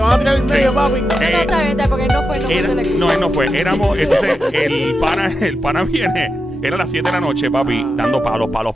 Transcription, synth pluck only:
0.11 1.06 D5 loud
1.11 1.57 E5 medium
2.10 3.05 F#5 loud
3.09 3.56 D5 medium
4.08 5.03 D5 loud
5.07 5.53 E5 medium
6.06 7.01 F#5 loud
7.05 7.52 A5 medium
8.04 8.55 D5 loud

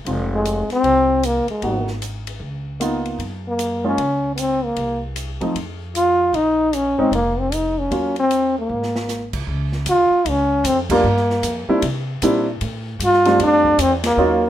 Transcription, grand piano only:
0.07 1.15 G#3 soft
0.07 1.15 C4 soft
0.07 1.16 D#4 soft
0.07 1.16 F4 medium
1.63 1.85 A#3 soft
1.63 1.85 B3 soft
1.63 1.85 D#4 soft
1.63 1.86 F#4 medium
2.80 3.19 A#3 medium
2.80 3.20 B3 medium
2.80 3.20 D#4 medium
2.80 3.20 F4 medium
3.84 3.97 G#3 medium
3.84 3.97 A#3 medium
3.84 3.97 C#4 medium
3.84 3.97 F4 medium
5.41 5.54 F3 medium
5.41 5.54 A3 soft
5.41 5.54 C4 soft
5.41 5.54 D#4 medium
6.98 7.11 G#3 medium
6.98 7.11 C4 medium
6.98 7.11 C#4 medium
6.98 7.11 D#4 medium
7.91 8.13 F#3 soft
7.91 8.13 A#3 soft
7.91 8.14 C#4 soft
7.91 8.14 F4 soft
10.91 11.03 G3 medium
10.91 11.03 A3 medium
10.91 11.03 A#3 medium
10.91 11.04 D4 medium
10.91 11.03 F4 medium
11.69 11.81 G3 medium
11.69 11.82 A#3 medium
11.69 11.81 C4 medium
11.69 11.82 D4 medium
11.69 11.82 E4 medium
12.22 12.45 G3 medium
12.22 12.45 A#3 medium
12.22 12.45 C4 medium
12.22 12.45 D4 medium
12.22 12.45 E4 medium
13.25 13.76 G3 medium
13.25 13.76 A3 medium
13.25 13.76 C4 medium
13.25 13.76 D4 medium
13.25 13.76 F4 medium
14.18 14.40 F#3 medium
14.18 14.41 A#3 medium
14.18 14.41 C#4 medium
14.18 14.41 D#4 medium
14.18 14.41 F4 medium

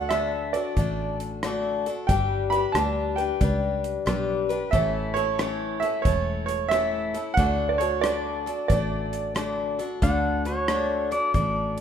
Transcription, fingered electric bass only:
0.00 0.57 D2 medium
0.77 1.89 A1 medium
2.09 2.65 G1 medium
2.75 3.31 D2 medium
3.41 3.97 C#2 medium
4.07 4.63 B1 medium
4.73 5.86 A1 medium
6.05 7.18 E1 medium
7.37 8.50 D2 medium
8.70 9.82 A1 medium
10.02 11.15 D2 medium
11.35 11.81 A1 medium

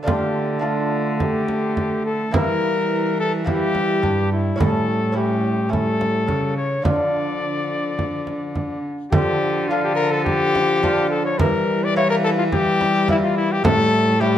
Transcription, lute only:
0.03 2.29 D3 soft
0.03 0.58 A3 soft
0.03 0.60 D4 soft
0.03 0.61 F4 soft
0.59 2.27 A3 soft
0.59 2.28 D4 soft
0.59 2.29 F4 soft
2.31 3.98 E3 medium
2.31 3.42 A#3 soft
2.31 3.42 E4 soft
3.44 4.54 A#3 soft
3.44 4.55 E4 soft
4.02 4.55 G2 medium
4.56 6.23 A2 medium
4.56 5.11 C#4 soft
4.56 5.12 E4 soft
5.12 5.68 C#4 soft
5.12 5.69 E4 soft
5.69 6.80 C#4 soft
5.69 6.80 E4 soft
6.27 6.80 C#3 soft
6.82 8.89 D3 soft
6.82 9.07 D4 soft
6.82 9.08 F4 soft
9.13 11.35 D3 medium
9.70 10.22 D4 medium
9.70 10.22 F4 medium
10.83 11.35 D4 medium
10.83 11.36 F4 medium
11.39 13.60 E3 medium
11.96 12.48 A#3 medium
11.96 12.48 E4 medium
13.08 13.60 A#3 medium
13.08 13.61 E4 medium
13.64 14.37 A2 medium
14.21 14.37 C#4 medium
14.21 14.37 E4 medium

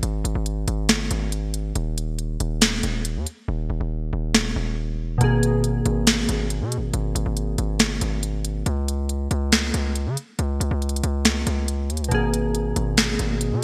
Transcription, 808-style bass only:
0.03 0.24 G#1 loud
0.24 0.35 G#1 loud
0.35 0.66 G#1 loud
0.68 0.91 G#1 loud
0.89 1.10 G1 loud
1.11 1.73 G#1 loud
1.76 2.38 D#1 loud
2.40 2.82 D#1 loud
2.83 3.17 D#1 loud
3.16 3.26 D#2 loud
3.48 3.69 D#1 loud
3.70 3.80 D#1 loud
3.81 4.12 D#1 loud
4.13 4.54 D#1 loud
4.56 5.01 D#1 loud
4.99 5.12 E1 medium
5.10 5.20 D#1 loud
5.21 5.83 G#1 loud
5.86 6.27 G#1 loud
6.29 6.63 G#1 loud
6.61 6.79 B2 loud
6.77 6.93 G#1 medium
6.94 7.14 G#1 loud
7.15 7.25 G#1 loud
7.26 7.57 G#1 loud
7.58 7.81 G#1 loud
7.80 8.00 G1 loud
8.02 8.64 G#1 loud
8.66 9.28 C#2 loud
9.31 9.72 C#2 loud
9.74 10.08 C#2 loud
10.06 10.17 C#3 loud
10.39 10.60 C#2 loud
10.60 10.71 C#2 loud
10.71 11.02 C#2 loud
11.03 11.45 C#2 loud
11.47 11.91 C#2 loud
11.90 12.02 D#2 loud
12.01 12.11 C#2 loud
12.11 12.74 G#1 loud
12.76 13.18 G#1 loud
13.19 13.53 G#1 loud
13.52 13.63 B2 loud

